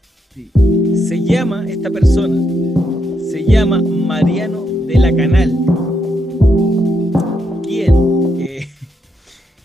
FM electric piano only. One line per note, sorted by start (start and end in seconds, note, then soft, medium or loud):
0.55 1.95 F3 medium
0.55 1.96 A3 medium
0.55 1.96 E4 medium
0.55 1.97 G4 medium
2.02 3.42 F3 medium
2.02 3.42 C4 medium
2.02 3.43 E4 medium
2.02 3.43 G4 medium
3.47 4.88 F3 medium
3.47 4.88 A3 medium
3.47 4.89 C4 medium
3.47 4.89 G4 medium
4.94 6.34 E3 medium
4.94 6.35 B3 medium
4.94 6.35 C4 medium
4.94 6.36 G4 medium
6.40 7.81 F3 medium
6.40 7.81 A3 medium
6.40 7.82 E4 medium
6.40 7.82 G4 medium
7.87 8.46 F3 medium
7.87 8.46 C4 medium
7.87 8.46 E4 medium
7.87 8.46 G4 medium